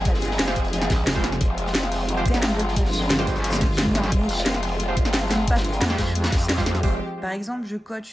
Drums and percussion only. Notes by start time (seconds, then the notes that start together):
0.05 kick, closed hi-hat
0.14 snare
0.22 closed hi-hat
0.31 snare
0.39 snare, closed hi-hat
0.48 snare
0.56 kick, closed hi-hat
0.64 closed hi-hat
0.73 closed hi-hat
0.82 snare, closed hi-hat
0.90 kick, snare, closed hi-hat
1.07 snare, closed hi-hat
1.15 kick
1.24 snare, closed hi-hat, open hi-hat
1.32 snare
1.41 kick, closed hi-hat
1.58 closed hi-hat
1.67 snare
1.75 snare, closed hi-hat
1.83 snare
1.92 snare, closed hi-hat, open hi-hat
2.08 closed hi-hat
2.26 kick, closed hi-hat
2.34 snare
2.42 snare, closed hi-hat
2.59 closed hi-hat, open hi-hat
2.68 snare
2.76 kick, closed hi-hat
2.85 snare
2.93 closed hi-hat
3.01 snare
3.10 snare, closed hi-hat
3.19 snare
3.27 kick, closed hi-hat
3.35 closed hi-hat
3.44 closed hi-hat
3.53 snare, closed hi-hat
3.61 kick, snare, closed hi-hat
3.78 snare, closed hi-hat
3.87 kick
3.95 snare, closed hi-hat, open hi-hat
4.03 snare
4.12 kick, closed hi-hat
4.29 closed hi-hat
4.38 snare
4.46 snare, closed hi-hat
4.54 snare
4.63 closed hi-hat, open hi-hat
4.80 closed hi-hat
4.97 kick, closed hi-hat
5.05 snare
5.13 snare, closed hi-hat
5.30 snare, closed hi-hat, open hi-hat
5.48 kick, closed hi-hat
5.56 snare, closed hi-hat
5.65 closed hi-hat
5.73 closed hi-hat
5.81 snare, closed hi-hat
5.90 snare
5.98 kick, snare, closed hi-hat
6.15 closed hi-hat
6.24 snare, closed hi-hat
6.32 kick, snare, closed hi-hat
6.49 snare, closed hi-hat
6.58 kick, snare, closed hi-hat
6.66 snare, open hi-hat
6.74 snare, closed hi-hat
6.83 kick, open hi-hat